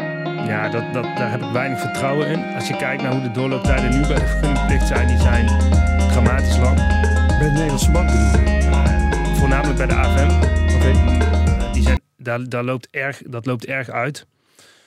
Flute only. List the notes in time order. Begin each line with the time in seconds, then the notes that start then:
0.01 D#5
0.25 F5
0.52 G#5
1.05 G#5
1.56 F5
2.09 D#5
2.36 G5
3.64 F5
4.17 D#5 F5
4.43 F5 G5
4.69 G#5
5.21 A#5
5.26 G#5
5.73 F5
6.25 D#5
6.52 F5
6.78 G#5
7.29 G#5
7.82 F5
8.34 F5
8.38 D#5
8.61 F5
8.87 G#5
9.38 G#5
9.91 F5
10.44 D#5
10.95 F5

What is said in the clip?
Ja, dat, dat, daar heb ik weinig vertrouwen in. Als je kijkt naar hoe de doorlooptijden nu bij de vergunningplicht zijn, die zijn dramatisch lang. Bij de Nederlandse bank bedoel je? voornamelijk bij de AFM. Oké. Ehm, die zijn, daar, daar loopt erg, dat loopt erg uit.